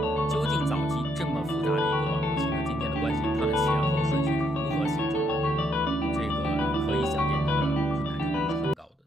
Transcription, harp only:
X:1
M:3/4
L:1/16
Q:1/4=103
K:Amix
V:1 name="Harp" clef=bass
[D,E,A,B,C]2 E,3 A,3 E, B,2 D, | z2 E,3 A,3 E, B,2 D,- | D,2 E,3 A,3 E, B,2 D, | z2 E,3 G,3 E, B,2 D,- |
D,2 E,3 G,3 E, B,2 D, |]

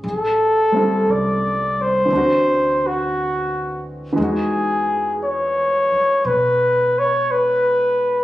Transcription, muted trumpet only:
X:1
M:4/4
L:1/8
Q:"Swing" 1/4=58
K:Alyd
V:1 name="Muted trumpet"
A2 =d =c2 F2 z | G2 c2 B c B2 |]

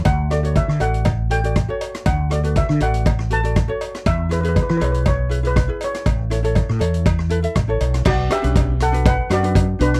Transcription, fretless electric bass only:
X:1
M:4/4
L:1/16
Q:"Swing 16ths" 1/4=120
K:D
V:1 name="Fretless electric bass" clef=bass
D,,4- D,, D, A,,,8 z2 | D,,4- D,, D, A,,,8 z2 | E,,4- E,, E, B,,,8 z2 | A,,,4- A,,, A,, E,,6 A,,,2 B,,,2 |
B,,,2 z B,,,6- B,,, F,,4 B,,,2 |]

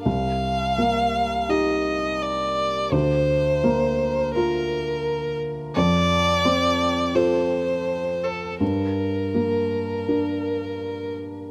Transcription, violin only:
X:1
M:4/4
L:1/8
Q:1/4=84
K:Cdor
V:1 name="Violin"
f4 e2 d2 | c4 B3 z | d4 c3 A | B6- B z |]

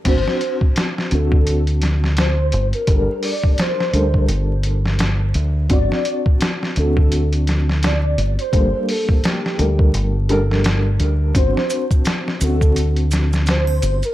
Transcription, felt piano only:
X:1
M:4/4
L:1/8
Q:"Swing 16ths" 1/4=85
K:Dphr
V:1 name="Felt piano"
[CD^F]3 [CDF]4- [CDF] | [G,DAB]3 [G,DAB]4- [G,DAB] | [CD^F]3 [CDF]4- [CDF] | [G,B,DA]3 [G,DAB]2 [G,DAB]3 |
[CD^F]3 [CDF]4- [CDF] |]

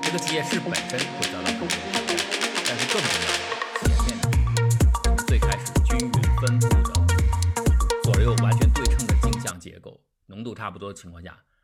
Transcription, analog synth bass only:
X:1
M:4/4
L:1/16
Q:"Swing 16ths" 1/4=126
K:Bbm
V:1 name="Analog synth bass" clef=bass
z16 | z16 | B,,, A,,, z B,,4- B,, z2 B,,, z2 B,,, z2 | B,,, A,,, z B,,4- B,, z2 F,,4- F,, z |
B,,, A,,, z B,,4- B,, z2 B,,, z2 B,,, z2 |]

